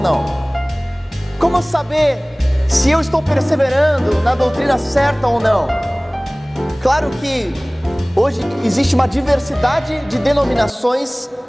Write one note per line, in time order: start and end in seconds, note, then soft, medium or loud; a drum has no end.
0.00 0.25 D2 loud
0.00 0.24 F3 medium
0.00 0.24 A#3 medium
0.00 0.24 D#4 medium
0.00 0.25 G#4 medium
0.13 0.52 G#5 medium
0.13 ride medium
0.27 0.68 C2 medium
0.27 ride medium
0.55 1.79 F5 loud
0.69 1.11 F1 medium
0.69 ride medium
1.11 1.53 G1 medium
1.11 hi-hat pedal medium
1.11 ride medium
1.40 1.53 G3 medium
1.40 1.53 C4 medium
1.40 1.54 F4 medium
1.40 1.54 A4 medium
1.40 ride medium
1.55 1.96 A1 medium
1.55 ride medium
1.97 2.38 A#1 medium
1.97 ride medium
2.39 2.81 C2 loud
2.39 hi-hat pedal medium
2.39 ride medium
2.70 2.82 G3 medium
2.70 2.82 C4 medium
2.70 2.83 F4 medium
2.70 2.83 A4 medium
2.70 ride medium
2.82 3.24 D2 loud
2.82 ride medium
3.26 3.67 G2 medium
3.26 3.52 F3 medium
3.26 3.52 B3 medium
3.26 3.53 D4 medium
3.26 3.53 D#4 medium
3.26 ride medium
3.68 4.10 F2 loud
3.68 hi-hat pedal medium
3.68 ride medium
3.98 4.11 F3 medium
3.98 4.11 B3 medium
3.98 4.11 D4 medium
3.98 4.11 D#4 medium
3.98 ride medium
4.11 4.53 D#2 loud
4.11 4.38 C5 medium
4.11 hi-hat pedal medium
4.11 ride medium
4.25 snare soft
4.39 4.98 D5 loud
4.39 snare medium
4.54 4.96 C2 medium
4.54 5.75 F3 medium
4.54 5.75 A#3 medium
4.54 5.75 D#4 medium
4.54 5.75 G4 medium
4.54 ride medium
4.96 5.38 G#1 medium
4.96 5.41 C5 medium
4.96 hi-hat pedal soft
4.96 ride medium
5.39 5.81 G1 medium
5.39 5.71 D#5 loud
5.39 ride medium
5.69 6.09 F5 loud
5.69 kick soft
5.83 6.24 F1 medium
5.83 ride medium
6.13 6.66 G5 medium
6.26 6.68 D2 medium
6.26 hi-hat pedal medium
6.26 ride medium
6.55 6.68 G3 medium
6.55 6.68 C4 medium
6.55 6.68 F4 medium
6.55 6.69 A4 medium
6.55 ride soft
6.69 7.10 C2 medium
6.69 ride medium
6.98 7.10 G3 medium
6.98 7.11 C4 medium
6.98 7.11 F4 medium
6.98 7.11 A4 medium
7.11 7.53 A#1 medium
7.11 ride medium
7.41 ride soft
7.55 7.96 D#2 medium
7.55 snare soft
7.55 hi-hat pedal medium
7.55 ride medium
7.83 7.96 G3 medium
7.83 7.96 C4 medium
7.83 7.96 F4 medium
7.83 7.97 A4 medium
7.83 kick medium
7.83 ride medium
7.97 8.39 F2 loud
7.97 ride medium
8.40 8.82 G2 medium
8.40 9.61 G3 medium
8.40 9.61 B3 medium
8.40 9.62 D4 medium
8.40 9.62 F4 medium
8.40 ride medium
8.56 snare soft
8.69 snare soft
8.83 9.10 F2 loud
8.83 hi-hat pedal medium
8.83 ride medium
9.13 muted upright bass stroke soft
9.13 kick medium
9.13 ride soft
9.26 9.68 D2 medium
9.26 9.53 D5 medium
9.26 ride medium
9.53 10.13 D#5 loud
9.53 kick medium
9.53 crash medium
9.69 10.11 C2 medium
10.11 10.53 A#1 medium
10.11 10.57 D5 medium
10.11 hi-hat pedal medium
10.11 ride medium
10.27 snare soft
10.41 10.70 F3 medium
10.41 10.70 A#3 medium
10.41 10.70 D#4 medium
10.41 10.70 G4 medium
10.41 snare soft
10.41 ride soft
10.55 10.70 G#1 medium
10.55 10.70 F5 loud
10.55 ride medium